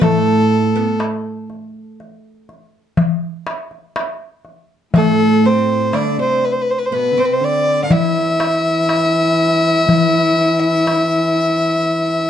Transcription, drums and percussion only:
0.02 darbuka dum
0.51 darbuka ka
1.00 darbuka tek
1.50 darbuka ka
2.00 darbuka ka
2.49 darbuka ka
2.97 darbuka dum
3.47 darbuka tek
3.71 darbuka ka
3.96 darbuka tek
4.45 darbuka ka
4.94 darbuka dum
5.44 darbuka ka
5.93 darbuka tek
6.43 darbuka ka
6.92 darbuka ka
7.42 darbuka ka
7.91 darbuka dum
8.40 darbuka tek
8.89 darbuka tek
9.39 darbuka ka
9.89 darbuka dum
10.38 darbuka ka
10.87 darbuka tek
11.86 darbuka ka

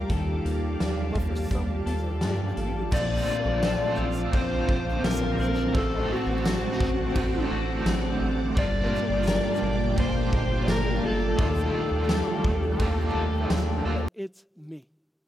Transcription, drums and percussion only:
0.10 kick, closed hi-hat
0.46 closed hi-hat
0.80 snare, closed hi-hat
1.15 kick, closed hi-hat
1.51 kick, closed hi-hat
1.87 closed hi-hat
2.21 snare, closed hi-hat
2.57 closed hi-hat
2.92 kick, crash
3.63 snare, ride, tambourine
4.33 kick, ride
4.69 kick
5.04 snare, ride, tambourine
5.75 kick, ride
6.45 snare, ride, tambourine
6.81 kick
7.15 kick, ride
7.86 snare, ride, tambourine
8.57 kick, ride
9.27 snare, ride, tambourine
9.98 kick, ride
10.33 kick
10.68 snare, ride, tambourine
11.38 kick, ride
12.09 snare, ride, tambourine
12.44 kick
12.80 kick, ride
13.50 snare, ride, tambourine

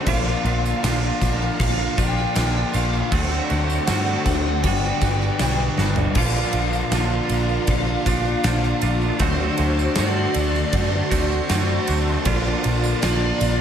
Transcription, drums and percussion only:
0.07 kick, tambourine, crash
0.28 tambourine
0.45 crash
0.65 tambourine
0.84 snare, tambourine, crash
1.22 kick, tambourine, crash
1.42 tambourine
1.60 kick, tambourine, crash
1.98 kick, tambourine, crash
2.17 tambourine
2.35 snare, tambourine, crash
2.74 tambourine, crash
2.93 tambourine
3.12 kick, crash
3.31 tambourine
3.50 crash
3.70 tambourine
3.87 snare, tambourine, crash
4.07 tambourine
4.26 kick, tambourine, crash
4.63 kick, tambourine, crash
4.82 tambourine
5.01 kick, tambourine, crash
5.22 tambourine
5.39 snare, tambourine, crash
5.59 tambourine
5.78 snare
5.96 floor tom, tambourine
6.15 kick, crash, tambourine
6.36 tambourine
6.53 ride
6.73 tambourine
6.92 snare, ride, tambourine
7.29 ride, tambourine
7.49 tambourine
7.67 kick, ride, tambourine
8.06 kick, ride, tambourine
8.25 tambourine
8.44 snare, ride, tambourine
8.63 snare
8.81 ride, tambourine
9.02 tambourine
9.19 kick, ride, tambourine
9.57 ride
9.79 tambourine
9.95 snare, ride, tambourine
10.34 ride, tambourine
10.54 snare, tambourine
10.73 kick, ride, tambourine
11.11 kick, ride, tambourine
11.32 tambourine
11.49 snare, ride, tambourine
11.87 ride, tambourine
12.08 tambourine
12.25 kick, ride, tambourine
12.46 tambourine
12.64 ride
12.84 tambourine
13.02 snare, ride, tambourine
13.41 ride, tambourine

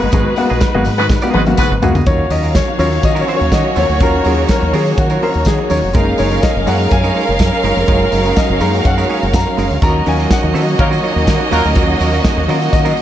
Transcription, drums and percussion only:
0.12 kick, closed hi-hat, tambourine
0.36 open hi-hat, tambourine
0.50 tambourine
0.61 kick, snare, closed hi-hat, tambourine
0.85 open hi-hat, tambourine
0.98 tambourine
1.09 kick, snare, tambourine
1.22 tambourine
1.34 high tom
1.46 high tom, tambourine
1.57 kick, mid tom, tambourine
1.82 floor tom, tambourine
1.95 floor tom, tambourine
2.06 kick, closed hi-hat, tambourine
2.30 open hi-hat, tambourine
2.44 tambourine
2.55 kick, snare, closed hi-hat, tambourine
2.79 open hi-hat, tambourine
2.92 tambourine
3.03 kick, closed hi-hat, tambourine
3.16 tambourine
3.28 open hi-hat
3.41 tambourine
3.52 kick, snare, closed hi-hat, tambourine
3.76 open hi-hat, tambourine
3.89 tambourine
4.00 kick, closed hi-hat, tambourine
4.25 open hi-hat, tambourine
4.49 kick, snare, closed hi-hat, tambourine
4.74 open hi-hat, tambourine
4.86 tambourine
4.98 kick, closed hi-hat, tambourine
5.10 tambourine
5.22 open hi-hat
5.34 tambourine
5.45 kick, snare, closed hi-hat, tambourine
5.70 open hi-hat, tambourine
5.93 kick, closed hi-hat, tambourine
6.18 open hi-hat, tambourine
6.31 tambourine
6.43 kick, snare, closed hi-hat, tambourine
6.67 open hi-hat, tambourine
6.80 tambourine
6.91 kick, closed hi-hat, tambourine
7.04 tambourine
7.16 open hi-hat
7.27 tambourine
7.39 kick, snare, closed hi-hat, tambourine
7.63 open hi-hat, tambourine
7.76 tambourine
7.88 kick, closed hi-hat, tambourine
8.12 open hi-hat, tambourine
8.25 tambourine
8.36 kick, snare, closed hi-hat, tambourine
8.60 open hi-hat, tambourine
8.74 tambourine
8.85 kick, closed hi-hat, tambourine
8.98 tambourine
9.09 open hi-hat
9.23 tambourine
9.34 kick, snare, closed hi-hat, tambourine
9.58 open hi-hat, tambourine
9.71 tambourine
9.82 kick, closed hi-hat, tambourine
10.06 open hi-hat, tambourine
10.20 tambourine
10.31 kick, snare, closed hi-hat, tambourine
10.55 open hi-hat, tambourine
10.68 tambourine
10.79 kick, closed hi-hat, tambourine
10.93 tambourine
11.03 open hi-hat
11.27 kick, snare, closed hi-hat, tambourine
11.51 open hi-hat, tambourine
11.65 tambourine
11.75 kick, closed hi-hat, tambourine
12.00 open hi-hat, tambourine
12.13 tambourine
12.25 kick, snare, closed hi-hat, tambourine
12.49 open hi-hat, tambourine
12.62 tambourine
12.73 kick, closed hi-hat, tambourine
12.85 tambourine
12.97 open hi-hat

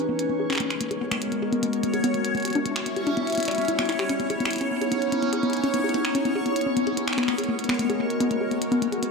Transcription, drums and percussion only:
0.19 closed hi-hat
0.50 finger snap, closed hi-hat
0.53 finger snap, closed hi-hat
0.55 finger snap, closed hi-hat
0.58 finger snap, closed hi-hat
0.70 finger snap, closed hi-hat
0.81 closed hi-hat
0.91 closed hi-hat
1.11 finger snap, closed hi-hat
1.22 closed hi-hat
1.32 closed hi-hat
1.53 closed hi-hat
1.63 closed hi-hat
1.73 closed hi-hat
1.83 closed hi-hat
1.94 closed hi-hat
2.04 closed hi-hat
2.14 closed hi-hat
2.25 closed hi-hat
2.35 closed hi-hat
2.37 closed hi-hat
2.40 closed hi-hat
2.43 closed hi-hat
2.45 closed hi-hat
2.48 closed hi-hat
2.50 closed hi-hat
2.53 closed hi-hat
2.55 closed hi-hat
2.66 closed hi-hat
2.76 finger snap, closed hi-hat
2.86 closed hi-hat
2.96 closed hi-hat
3.07 closed hi-hat
3.17 closed hi-hat
3.27 closed hi-hat
3.30 closed hi-hat
3.32 closed hi-hat
3.35 closed hi-hat
3.38 closed hi-hat
3.40 closed hi-hat
3.43 closed hi-hat
3.45 finger snap, closed hi-hat
3.48 closed hi-hat
3.51 closed hi-hat
3.55 closed hi-hat
3.58 closed hi-hat
3.62 closed hi-hat
3.65 closed hi-hat
3.68 closed hi-hat
3.79 finger snap, closed hi-hat
3.86 finger snap, closed hi-hat
3.89 closed hi-hat
3.92 closed hi-hat
3.99 finger snap, closed hi-hat
4.09 closed hi-hat
4.20 closed hi-hat
4.30 closed hi-hat
4.40 closed hi-hat
4.45 finger snap
4.51 closed hi-hat
4.53 closed hi-hat
4.56 closed hi-hat
4.58 closed hi-hat
4.61 closed hi-hat
4.82 closed hi-hat
4.92 closed hi-hat
5.02 closed hi-hat
5.12 closed hi-hat
5.23 closed hi-hat
5.33 closed hi-hat
5.43 closed hi-hat
5.50 closed hi-hat
5.53 closed hi-hat
5.57 closed hi-hat
5.64 closed hi-hat
5.74 closed hi-hat
5.89 closed hi-hat
5.94 closed hi-hat
6.05 finger snap, closed hi-hat
6.15 closed hi-hat
6.25 closed hi-hat
6.46 closed hi-hat
6.56 closed hi-hat
6.61 closed hi-hat
6.77 closed hi-hat
6.87 closed hi-hat
6.97 closed hi-hat
7.08 finger snap, closed hi-hat
7.13 finger snap
7.18 finger snap, closed hi-hat
7.23 finger snap
7.28 finger snap, closed hi-hat
7.38 closed hi-hat
7.44 closed hi-hat
7.59 closed hi-hat
7.64 closed hi-hat
7.69 finger snap, closed hi-hat
7.74 closed hi-hat
7.79 closed hi-hat
7.90 closed hi-hat
8.10 closed hi-hat
8.21 closed hi-hat
8.31 closed hi-hat
8.51 closed hi-hat
8.62 closed hi-hat
8.72 closed hi-hat
8.82 closed hi-hat
8.92 closed hi-hat
9.03 closed hi-hat

